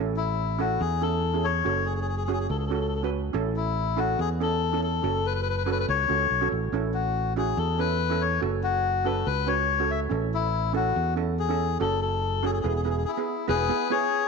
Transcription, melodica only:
0.17 0.60 E4 medium
0.60 0.82 F#4 medium
0.81 1.02 G#4 medium
1.02 1.46 A4 medium
1.44 1.88 C#5 medium
1.86 1.93 G#4 medium
1.95 2.00 G#4 medium
2.01 2.07 G#4 medium
2.08 2.15 G#4 medium
2.17 2.23 G#4 medium
2.25 2.31 G#4 medium
2.33 2.39 G#4 medium
2.40 2.47 G#4 medium
2.50 2.57 A4 medium
2.59 2.65 A4 medium
2.66 2.71 A4 medium
2.73 2.79 A4 medium
2.81 2.87 A4 medium
2.88 2.94 A4 medium
2.96 3.02 A4 medium
3.04 3.10 A4 medium
3.57 4.00 E4 medium
3.99 4.20 F#4 medium
4.20 4.29 G#4 medium
4.42 4.81 A4 medium
4.83 5.27 A4 medium
5.26 5.33 B4 medium
5.35 5.41 B4 medium
5.42 5.48 B4 medium
5.49 5.56 B4 medium
5.57 5.63 B4 medium
5.65 5.70 B4 medium
5.72 5.78 B4 medium
5.80 5.86 B4 medium
5.89 6.48 C#5 loud
6.94 7.33 F#4 medium
7.37 7.59 G#4 medium
7.58 7.80 A4 medium
7.79 8.23 B4 medium
8.21 8.41 C#5 medium
8.63 9.07 F#4 medium
9.05 9.27 A4 medium
9.26 9.48 B4 medium
9.48 9.91 C#5 medium
9.91 10.00 E5 medium
10.34 10.73 E4 medium
10.75 11.14 F#4 medium
11.39 11.78 G#4 medium
11.81 12.00 A4 medium
12.02 12.45 A4 medium
12.45 12.51 G#4 medium
12.53 12.59 G#4 soft
12.61 12.67 G#4 medium
12.68 12.74 G#4 soft
12.75 12.81 G#4 medium
12.83 12.89 G#4 soft
12.90 12.96 G#4 soft
12.97 13.03 G#4 soft
13.05 13.46 E4 soft
13.05 13.11 G#4 medium
13.13 13.19 G#4 soft
13.48 13.88 G#4 medium
13.48 13.92 B4 medium
13.91 14.28 G#4 medium
13.91 14.28 C#5 medium

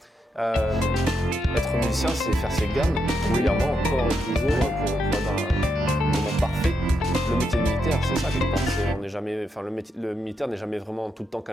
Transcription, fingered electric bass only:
0.56 1.25 F1 medium
1.44 1.54 F1 medium
1.57 2.16 C2 medium
2.33 2.52 F1 medium
2.58 2.78 E1 medium
2.83 3.33 E1 medium
3.47 3.57 A#1 medium
3.59 4.19 E1 medium
4.36 4.46 E1 medium
4.48 4.61 E1 medium
4.61 5.30 G1 medium
5.50 5.60 G1 medium
5.63 6.22 D2 medium
6.39 6.58 G1 medium
6.64 6.84 F1 medium
6.90 7.39 F1 medium
7.53 7.63 E1 medium
7.66 8.05 F1 medium
8.16 8.39 G1 medium
8.40 8.64 F1 medium
8.66 8.90 F1 medium

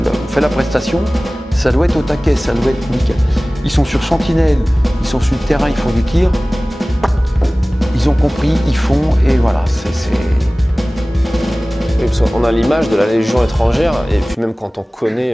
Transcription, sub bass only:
0.04 0.76 A1 loud
0.96 1.16 C#2 loud
1.15 1.24 E1 medium
1.52 2.24 F#1 loud
2.26 2.35 F#1 medium
2.44 2.99 F#1 medium
3.00 3.73 F#1 loud
3.92 4.09 A1 medium
4.11 4.28 F#1 medium
4.29 4.46 F#1 medium
4.47 5.20 E1 loud
5.22 5.31 E1 medium
5.41 5.95 E1 medium
5.96 6.69 E1 medium
6.89 7.05 G#1 medium
7.08 7.24 E1 medium
7.26 7.43 E1 medium
7.44 8.17 B1 loud
8.19 8.27 B1 medium
8.37 8.91 B1 medium
8.92 9.65 B1 loud
9.85 10.02 D#2 loud
10.03 10.20 B1 medium
10.22 10.39 B1 medium
10.41 11.14 A1 loud
11.15 11.23 A1 medium
11.33 11.87 A1 loud
11.89 12.61 A1 loud
13.37 14.09 F#1 loud
14.11 14.20 F#1 medium
14.29 14.35 F#1 medium

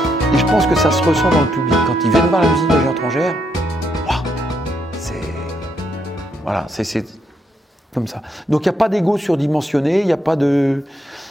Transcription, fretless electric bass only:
0.21 0.56 B1 medium
0.58 0.72 B1 medium
0.76 1.12 F#2 medium
1.14 1.27 B1 medium
1.32 1.42 E2 medium
1.70 1.82 E2 medium
2.13 2.24 E2 medium
2.43 2.54 E2 medium
2.69 2.80 E2 medium
3.55 4.02 E2 medium
4.10 4.66 B1 medium
4.66 5.01 E2 medium
5.04 5.23 G#1 medium
5.22 5.69 E2 medium
5.78 6.25 F#2 medium
6.33 6.89 D#2 medium
6.89 7.25 G#2 medium
7.27 7.45 D#2 medium
7.45 7.92 G#2 medium

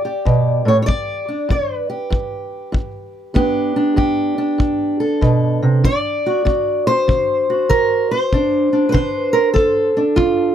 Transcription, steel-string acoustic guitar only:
0.00 0.21 C3 medium
0.00 0.67 D5 loud
0.05 1.28 G4 soft
0.25 0.65 B2 medium
0.65 0.87 A2 medium
0.65 0.76 C#5 medium
0.82 0.86 C#5 medium
0.82 1.89 D5 loud
0.87 1.45 G2 medium
1.28 1.51 D4 soft
1.49 2.07 G2 medium
1.49 3.35 B4 medium
1.90 3.35 G4 soft
2.10 2.69 G2 medium
2.72 3.31 G2 medium
3.34 3.93 G2 medium
3.34 5.84 B3 medium
3.34 3.76 D4 medium
3.34 3.96 G4 medium
3.76 4.38 D4 medium
3.96 4.55 G2 medium
3.96 5.00 G4 medium
4.38 7.69 D4 medium
4.58 5.17 G2 medium
5.00 5.81 A4 medium
5.21 5.62 B2 medium
5.62 5.84 C3 medium
5.84 6.42 D3 medium
5.84 6.87 D5 loud
6.26 6.45 F#4 soft
6.45 7.03 D3 medium
6.45 7.48 F#4 soft
6.87 8.10 C5 medium
7.08 7.66 D3 medium
7.50 8.30 F#4 soft
7.69 8.27 D3 medium
7.69 8.10 A#4 loud
8.11 8.91 C5 medium
8.33 8.90 D3 medium
8.33 8.72 D4 soft
8.73 9.96 D4 soft
8.89 9.32 B4 medium
8.89 9.96 C5 medium
8.94 9.52 D3 medium
9.33 9.53 A#4 medium
9.54 10.13 D3 medium
9.54 10.55 A4 medium
9.97 10.55 D4 medium
10.16 10.55 D3 medium
10.16 10.55 F4 medium

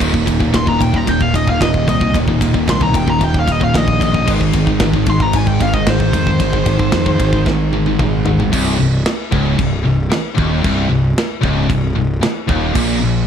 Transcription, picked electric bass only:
0.00 0.25 D#1 medium
0.27 0.52 D#1 medium
0.54 0.79 D#1 medium
0.80 1.05 D#1 loud
1.07 1.32 D#1 loud
1.34 1.59 D#1 loud
1.61 1.86 D#1 medium
1.88 2.12 C2 medium
2.14 2.39 D#1 medium
2.41 2.66 D#1 medium
2.68 2.92 C2 medium
2.94 3.19 D#1 medium
3.21 3.70 D#1 loud
3.75 4.24 A#1 medium
4.27 4.52 G#1 medium
4.54 4.79 G#1 medium
4.81 5.05 G#1 medium
5.07 5.32 G#1 medium
5.33 5.58 G#1 loud
5.60 5.85 G#1 loud
5.88 6.12 G#1 medium
6.13 6.38 F2 medium
6.40 6.65 G#1 medium
6.66 6.91 G#1 medium
6.93 7.17 F2 medium
7.20 7.44 G#1 loud
7.46 7.95 G#1 loud
8.00 8.48 G#1 medium
8.53 8.77 C1 medium
8.80 9.04 C1 medium
9.32 9.57 C#1 medium
9.59 9.83 C1 medium
9.86 10.10 C1 medium
10.11 muted picked electric bass stroke soft
10.38 10.63 D#1 medium
10.64 10.89 C1 medium
10.90 11.15 C1 medium
11.44 11.68 C#1 medium
11.70 11.95 C1 medium
11.96 12.21 C1 medium
12.24 muted picked electric bass stroke soft
12.49 12.74 D#1 loud
12.76 13.00 A#1 medium
13.03 13.27 A#1 medium

